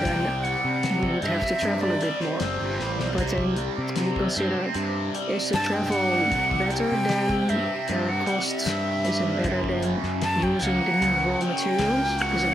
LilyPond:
<<
  \new Staff \with { instrumentName = "Flute" } { \time 4/4 \key c \lydian \tempo 4 = 77 g''8 fis''4 e''8. d''8 c''4~ c''16~ | c''16 r2 r8. a''16 g''16 fis''8~ | fis''8 g''4 e''8. fis''8 e''4~ e''16~ | e''16 r8. a''16 g''16 fis''4 g''4 fis''8 | }
  \new Staff \with { instrumentName = "Overdriven electric guitar" } { \clef bass \time 4/4 \key c \lydian <c g c'>8 g8 c8 c'8 c8 g8 c'8 g8 | c8 g8 c8 c'8 c8 g8 c'8 g8 | c8 g8 c8 c'8 c8 g8 c'8 g8 | fis,8 cis8 cis8 ais8 cis8 fis8 ais8 fis8 | }
  \new Staff \with { instrumentName = "Picked electric bass" } { \clef bass \time 4/4 \key c \lydian c,8. c8. g,16 r16 g,8 r8 fis,,16 g,,16 a,,16 b,,16 | c,8. c8. g,16 r16 g,8 r8 g,4 | c,8. c8. g,16 r16 g,8 r8 g,4 | fis,,8. fis,8. cis,16 r16 cis,8 r8 cis,4 | }
  \new DrumStaff \with { instrumentName = "Drums" } \drummode { \time 4/4 <hh bd>8 hh8 <hh sn>16 bd16 hh16 bd16 hh8 hh16 sn16 <hh sn>8 sn16 sn16 | <hh bd>16 bd16 hh8 <hh sn>16 bd16 hh8 hh8 hh8 <hh sn>8 hh8 | <hh bd>16 bd16 hh8 <hh sn>16 bd16 hh8 hh8 hh8 <hh sn>8 <hh sn>8 | <hh bd>16 bd16 hh16 sn16 <hh sn>16 bd16 hh8 hh8 hh8 <hh sn>8 hh8 | }
>>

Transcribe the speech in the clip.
then we would have to travel a bit more. But then you consider is the travel better than uh, cost? Is it better than using the new raw materials? Is it